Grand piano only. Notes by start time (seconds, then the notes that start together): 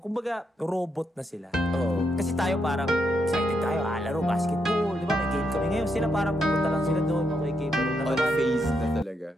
1.54 F2
1.98 C3
2.42 G#3
2.87 C4
3.33 G#3
4.21 F3
5.10 C2
5.54 G2
5.98 D#3
6.44 G3
6.87 D#3
7.76 C3
8.64 D#2